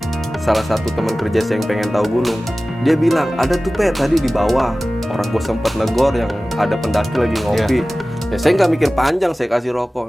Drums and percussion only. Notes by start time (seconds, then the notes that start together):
0.03 closed hi-hat
0.13 closed hi-hat
0.24 closed hi-hat
0.34 cross-stick
0.55 clap, closed hi-hat
0.77 closed hi-hat
0.88 closed hi-hat
1.09 closed hi-hat
1.19 cross-stick
1.41 closed hi-hat
1.62 closed hi-hat
1.83 closed hi-hat
2.04 cross-stick, closed hi-hat
2.26 clap, closed hi-hat
2.47 closed hi-hat
2.58 closed hi-hat
2.90 cross-stick
3.11 closed hi-hat
3.43 closed hi-hat
3.54 closed hi-hat
3.75 cross-stick
3.96 clap, closed hi-hat
4.17 closed hi-hat
4.28 closed hi-hat
4.49 closed hi-hat
4.60 cross-stick
4.81 closed hi-hat
5.03 closed hi-hat
5.24 closed hi-hat
5.45 cross-stick, closed hi-hat
5.66 clap, closed hi-hat
5.87 closed hi-hat
5.98 closed hi-hat
6.30 cross-stick
6.51 closed hi-hat
6.84 closed hi-hat
6.94 closed hi-hat
7.04 closed hi-hat
7.15 cross-stick
7.36 clap, closed hi-hat
7.58 closed hi-hat
7.69 closed hi-hat
7.90 closed hi-hat
8.00 cross-stick
8.21 closed hi-hat
8.43 closed hi-hat
8.64 closed hi-hat
8.85 closed hi-hat
9.06 clap, closed hi-hat